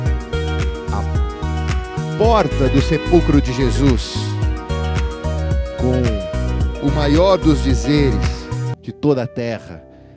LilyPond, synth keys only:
\new Staff \with { instrumentName = "Synth keys" } { \time 4/4 \key ees \minor \tempo 4 = 110 <bes ees' ges' bes'>16 r16 <bes ees' ges' bes'>16 <bes ees' ges' bes'>4. r4. r16 | <ces' ees' ges' aes'>16 r16 <ces' ees' ges' aes'>16 <ces' ees' ges' aes'>4 r8 <ces' ees' ges' bes''>4~ <ces' ees' ges' bes''>16 r8 | <bes ees' ges' bes'>16 r16 <bes ees' ges' des''>16 <bes ees' ges' des''>4. r4 r16 <b dis' fis' ais'>8~ | <b dis' fis' ais'>16 r16 <b dis' fis' ais'>16 <b dis' fis' ais'>4 r8 <b dis' fis' ais'>4~ <b dis' fis' ais'>16 r8 | }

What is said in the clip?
a porta do sepulcro de Jesus, com o maior dos dizeres de toda a terra.